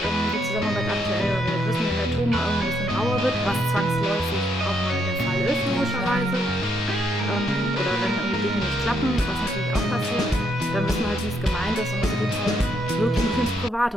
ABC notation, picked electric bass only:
X:1
M:4/4
L:1/16
Q:1/4=105
K:Elyd
V:1 name="Picked electric bass" clef=bass
E,,2 z2 G,,3 G,,2 z E,3 E,,2 z | E,,2 z2 G,,3 G,,2 z E,3 E,, F,,2- | F,,4 A,,3 A,,2 z F,3 F,, G,,2- | G,,4 C,3 A,,2 z G,,2 C,,2 D,,2 |
E,,2 z2 G,,3 G,,2 z E,3 E,,2 z | E,,2 z2 G,,3 G,,2 z E,3 E,, F,,2 |]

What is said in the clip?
ähm, die Zusammenarbeit aktuell, weil wir halt wissen, wenn der Ton mal irgendwie ein bisschen rauer wird, was zwangsläufig auch mal der Fall ist, logischerweise, ja, ähm, oder wenn irgendwie Dinge nicht klappen, was natürlich auch passiert, dann wissen wir halt, wie es gemeint ist und es geht halt wirklich nicht ins Private.